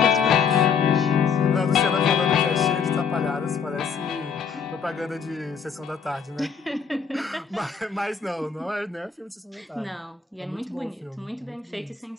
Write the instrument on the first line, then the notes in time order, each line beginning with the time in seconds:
clean electric guitar
0.02 D3 A3 E4 F#4
0.30 D3 E3 G3 B3
0.34 F#4
1.75 D3 E3 G3 B3 F#4
2.04 D3 E3 G3 B3 F#4
2.33 D3 E3 G3 B3 F#4
3.79 D3 E3 G3 B3 F#4
4.08 D3 E3 G3 B3 F#4
4.38 D3 E3 G3 B3 F#4
5.83 D3 E3 G3 B3 F#4
6.12 D3 E3 G3 B3 F#4
6.42 D3 E3 G3 B3 F#4
7.87 D3 E3 G3 B3 F#4
8.15 D3 E3 G3 B3 F#4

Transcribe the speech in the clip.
Todos Coadjuvante. Sim. A Luciana falando que é cheia de atrapalhadas, parece propaganda de sessão da tarde, né? mas, mas não, não é, não é filme de sessão da tarde. Não, e é, É muito, muito bonito, filme, muito bem muito feito e bonito.